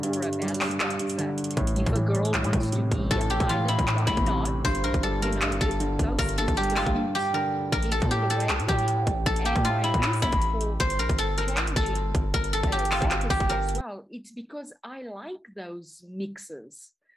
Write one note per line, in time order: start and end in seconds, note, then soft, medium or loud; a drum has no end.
0.00 0.03 G2 loud
0.00 0.21 G2 loud
0.00 0.61 D3 medium
0.00 0.42 G3 medium
0.00 closed hi-hat medium
0.13 closed hi-hat medium
0.22 0.59 G2 medium
0.22 closed hi-hat medium
0.33 closed hi-hat medium
0.42 1.38 G3 medium
0.42 closed hi-hat medium
0.48 closed hi-hat medium
0.54 closed hi-hat medium
0.61 0.78 G2 medium
0.61 clap loud
0.61 open hi-hat medium
0.71 closed hi-hat medium
0.80 0.98 G2 medium
0.80 clap loud
0.80 closed hi-hat medium
0.90 closed hi-hat medium
0.99 1.57 G2 medium
0.99 closed hi-hat medium
1.09 closed hi-hat medium
1.18 1.57 D3 medium
1.18 closed hi-hat medium
1.38 closed hi-hat soft
1.44 closed hi-hat medium
1.51 closed hi-hat medium
1.57 1.85 A1 loud
1.57 1.75 A2 loud
1.57 kick loud
1.57 closed hi-hat medium
1.67 closed hi-hat medium
1.76 2.13 A2 medium
1.76 closed hi-hat medium
1.86 2.35 A2 loud
1.86 kick loud
1.86 closed hi-hat medium
1.95 2.91 E3 medium
1.95 closed hi-hat medium
2.15 2.32 A2 medium
2.15 closed hi-hat medium
2.25 closed hi-hat medium
2.34 2.46 C2 loud
2.34 2.51 A2 medium
2.34 clap loud
2.34 closed hi-hat medium
2.44 2.53 A2 loud
2.44 closed hi-hat medium
2.53 3.10 A2 medium
2.53 2.90 A2 loud
2.53 kick loud
2.53 closed hi-hat medium
2.63 closed hi-hat medium
2.72 3.69 C3 medium
2.72 closed hi-hat medium
2.92 3.10 A1 loud
2.92 kick medium
2.92 closed hi-hat medium
3.11 3.39 A1 loud
3.11 3.28 A2 loud
3.11 4.90 A4 loud
3.11 kick loud
3.11 closed hi-hat medium
3.21 closed hi-hat medium
3.30 3.67 A2 medium
3.30 5.66 G4 medium
3.30 closed hi-hat medium
3.40 3.77 A2 loud
3.40 kick loud
3.40 closed hi-hat medium
3.49 4.46 E3 medium
3.49 3.74 F4 medium
3.49 closed hi-hat medium
3.68 3.86 A2 medium
3.68 4.07 E4 medium
3.68 closed hi-hat medium
3.79 4.06 A2 loud
3.79 kick medium
3.79 closed hi-hat medium
3.88 4.06 A2 loud
3.88 clap loud
3.88 closed hi-hat medium
3.98 closed hi-hat medium
4.07 4.62 A1 loud
4.07 4.65 A2 medium
4.07 6.68 E4 medium
4.07 kick loud
4.07 closed hi-hat medium
4.17 kick loud
4.17 closed hi-hat medium
4.26 4.64 C3 medium
4.26 closed hi-hat medium
4.45 closed hi-hat medium
4.64 4.85 G1 loud
4.64 4.82 G2 loud
4.64 6.63 C5 loud
4.64 kick loud
4.64 closed hi-hat medium
4.75 closed hi-hat medium
4.84 4.94 A#1 loud
4.84 5.21 G2 medium
4.84 5.09 A#4 medium
4.84 closed hi-hat medium
4.94 5.43 G1 loud
4.94 kick loud
4.94 closed hi-hat medium
5.03 5.99 G3 medium
5.03 5.28 A4 medium
5.03 closed hi-hat medium
5.22 5.41 G2 medium
5.22 5.67 A#4 medium
5.22 closed hi-hat medium
5.33 closed hi-hat medium
5.42 5.53 A1 loud
5.42 5.59 G2 medium
5.42 clap loud
5.42 closed hi-hat medium
5.52 5.60 G1 loud
5.52 closed hi-hat medium
5.61 5.98 G1 loud
5.61 6.17 G2 medium
5.61 6.25 A4 medium
5.61 kick loud
5.61 closed hi-hat medium
5.71 closed hi-hat medium
5.80 6.76 D3 medium
5.80 closed hi-hat medium
5.99 6.18 G1 loud
5.99 kick medium
5.99 closed hi-hat medium
6.19 6.47 G1 loud
6.19 6.36 G2 medium
6.19 6.44 A#4 loud
6.19 kick loud
6.19 closed hi-hat medium
6.29 closed hi-hat medium
6.38 6.75 G2 medium
6.38 7.40 A4 medium
6.38 closed hi-hat medium
6.48 6.85 G1 loud
6.48 kick loud
6.48 closed hi-hat medium
6.57 7.54 G3 medium
6.57 7.15 G4 medium
6.57 closed hi-hat soft
6.63 closed hi-hat medium
6.70 closed hi-hat medium
6.76 6.94 G2 medium
6.76 9.29 F4 medium
6.76 clap medium
6.76 open hi-hat medium
6.86 6.95 G1 loud
6.86 kick medium
6.86 closed hi-hat medium
6.95 7.14 G2 medium
7.15 7.73 G2 medium
7.15 8.11 G4 medium
7.34 7.72 D3 medium
7.34 7.72 A#4 medium
7.72 8.01 A1 loud
7.72 7.98 A#4 loud
7.72 kick loud
7.72 closed hi-hat medium
7.83 closed hi-hat medium
7.92 8.30 A4 medium
7.92 closed hi-hat medium
8.02 8.51 A2 loud
8.02 kick loud
8.02 closed hi-hat medium
8.11 8.68 G4 medium
8.11 closed hi-hat medium
8.30 9.26 A4 medium
8.30 closed hi-hat medium
8.40 closed hi-hat medium
8.49 8.61 C2 loud
8.49 clap loud
8.49 closed hi-hat medium
8.59 8.68 A2 loud
8.59 closed hi-hat medium
8.68 9.05 A2 loud
8.68 9.45 G4 medium
8.68 kick loud
8.68 closed hi-hat medium
8.79 closed hi-hat medium
8.88 closed hi-hat medium
9.07 9.25 A1 loud
9.07 kick medium
9.07 closed hi-hat medium
9.26 9.54 A1 loud
9.26 11.05 A4 loud
9.26 kick loud
9.26 closed hi-hat medium
9.36 closed hi-hat medium
9.45 11.81 G4 medium
9.45 closed hi-hat medium
9.56 9.93 A2 loud
9.56 kick loud
9.56 closed hi-hat medium
9.65 9.90 F4 medium
9.65 closed hi-hat medium
9.84 10.22 E4 medium
9.84 closed hi-hat medium
9.94 10.21 A2 loud
9.94 kick medium
9.94 closed hi-hat medium
10.03 clap loud
10.03 closed hi-hat medium
10.13 closed hi-hat medium
10.22 10.78 A1 loud
10.22 12.83 E4 medium
10.22 kick loud
10.22 closed hi-hat medium
10.32 kick loud
10.32 closed hi-hat medium
10.42 closed hi-hat medium
10.61 closed hi-hat medium
10.80 11.01 G1 loud
10.80 12.78 C5 loud
10.80 kick loud
10.80 closed hi-hat medium
10.90 closed hi-hat medium
10.99 11.09 A#1 loud
10.99 11.24 A#4 medium
10.99 closed hi-hat medium
11.09 11.58 G1 loud
11.09 kick loud
11.09 closed hi-hat medium
11.18 11.44 A4 medium
11.18 closed hi-hat medium
11.38 11.82 A#4 medium
11.38 closed hi-hat medium
11.48 closed hi-hat medium
11.57 11.69 A1 loud
11.57 clap loud
11.57 closed hi-hat medium
11.67 11.76 G1 loud
11.67 closed hi-hat medium
11.76 12.13 G1 loud
11.76 12.40 A4 medium
11.76 kick loud
11.76 closed hi-hat loud
11.86 closed hi-hat medium
11.95 closed hi-hat medium
12.15 12.33 G1 loud
12.15 kick medium
12.15 closed hi-hat medium
12.34 12.62 G1 loud
12.34 12.59 A#4 loud
12.34 kick loud
12.34 closed hi-hat medium
12.44 closed hi-hat medium
12.53 13.56 A4 loud
12.53 closed hi-hat medium
12.63 13.00 G1 loud
12.63 kick loud
12.63 closed hi-hat medium
12.72 13.30 G4 medium
12.72 closed hi-hat medium
12.79 closed hi-hat medium
12.85 closed hi-hat medium
12.92 13.81 F4 medium
12.92 clap loud
12.92 open hi-hat medium
13.02 13.29 G1 loud
13.02 kick medium
13.02 closed hi-hat medium
13.11 clap loud
13.11 closed hi-hat medium
13.21 closed hi-hat medium
13.30 13.81 G1 loud
13.30 13.81 G4 medium
13.30 kick loud
13.30 closed hi-hat medium
13.40 kick loud
13.40 closed hi-hat medium
13.49 13.81 A#4 medium
13.49 closed hi-hat medium
13.69 closed hi-hat soft
13.75 closed hi-hat medium